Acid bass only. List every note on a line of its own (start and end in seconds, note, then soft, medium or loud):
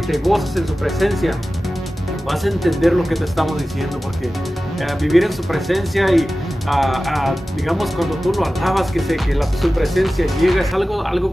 0.03 0.15 F#3 medium
0.13 0.17 A2 loud
0.24 0.36 F#2 medium
0.35 0.44 F#3 loud
0.56 0.66 F#2 medium
0.68 0.73 E2 loud
0.78 1.01 F#2 medium
1.00 1.03 F#3 loud
1.11 1.23 F#2 medium
1.21 1.34 F#3 loud
1.32 1.41 A2 loud
1.43 1.52 F#2 medium
1.54 1.60 E2 loud
1.64 1.74 F#2 loud
1.75 1.88 F#3 medium
1.86 1.90 A2 loud
1.97 2.09 F#2 medium
2.08 2.17 F#3 loud
2.29 2.38 F#2 medium
2.40 2.46 E2 loud
2.51 2.74 F#2 medium
2.73 2.76 F#3 loud
2.83 2.96 F#2 medium
2.94 3.07 F#3 loud
3.05 3.14 A2 loud
3.16 3.25 F#2 medium
3.27 3.33 E2 loud
3.37 3.46 F#2 loud
3.48 3.60 F#3 medium
3.59 3.63 A2 loud
3.70 3.82 F#2 medium
3.80 3.90 F#3 loud
4.02 4.11 F#2 medium
4.13 4.19 E2 loud
4.24 4.47 F#2 medium
4.45 4.49 F#3 loud
4.56 4.68 F#2 medium
4.67 4.79 F#3 loud
4.78 4.87 A2 loud
4.89 4.98 F#2 medium
4.99 5.05 E2 loud
5.10 5.19 F#2 loud
5.21 5.33 F#3 medium
5.32 5.35 A2 loud
5.42 5.55 F#2 medium
5.53 5.62 F#3 loud
5.75 5.84 F#2 medium
5.86 5.92 E2 loud
5.96 6.19 F#2 medium
6.18 6.22 F#3 loud
6.29 6.41 F#2 medium
6.39 6.52 F#3 loud
6.50 6.59 A2 loud
6.61 6.70 F#2 medium
6.72 6.78 E2 loud
6.82 6.92 F#2 loud
6.94 7.06 F#3 medium
7.04 7.08 A2 loud
7.15 7.27 F#2 medium
7.26 7.35 F#3 loud
7.47 7.56 F#2 medium
7.58 7.64 E2 loud
7.69 7.92 F#2 medium
7.91 7.94 F#3 loud
8.02 8.13 F#2 medium
8.12 8.25 F#3 loud
8.23 8.32 A2 loud
8.34 8.43 F#2 medium
8.45 8.51 E2 loud
8.55 8.61 F#2 medium
8.66 8.70 B2 loud
8.77 8.86 F#2 medium
8.88 8.91 F#2 loud
8.98 9.05 F#2 loud
9.20 9.29 F#2 medium
9.31 9.37 E2 loud
9.42 9.65 F#2 medium
9.63 9.67 F#3 loud
9.74 9.86 F#2 medium
9.85 9.97 F#3 loud
9.96 10.05 A2 loud
10.06 10.16 F#2 medium
10.17 10.23 E2 loud
10.28 10.37 F#2 loud
10.39 10.51 F#3 medium
10.50 10.53 A2 loud
10.61 10.72 F#2 medium